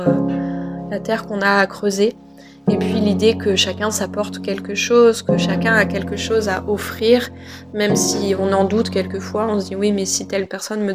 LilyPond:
\new Staff \with { instrumentName = "Felt piano" } { \clef bass \time 6/8 \key des \major \tempo 4. = 46 <des, des f des' c''>2. | <ges,, ges, ges a aes'>2. | <f,, f, f des' c''>2. | <ges,, ges, ges f' bes'>2. | }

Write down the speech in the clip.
euh, la terre qu'on a à creuser. Et puis l'idée que chacun s'apporte quelque chose, que chacun a quelque chose à offrir, même si on en doute quelquefois, on se dit oui mais si telle personne me